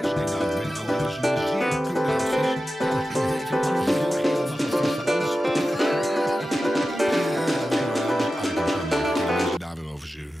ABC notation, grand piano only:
X:1
M:4/4
L:1/16
Q:"Swing 16ths" 1/4=125
K:Ephr
V:1 name="Grand piano"
[DEGB]3 [DEGB] z3 [DEGB] z2 [DEGA]3 [CGAB]2 z | [CGAB]3 [CGAB] z3 [CGAB] z2 [CGAc] z2 [CGAB]2 z | [DFAc]3 [DFAc] z3 [DFAc] z2 [DFAB]3 [DFAc]2 z | [DFGB]3 [DFGB] z3 [DFGB] z2 [DFGA]3 [DEGB]2 z |
[DEGB]3 [DEGB] z3 [DEGB] z2 [DEGA]3 [CGAB]2 z |]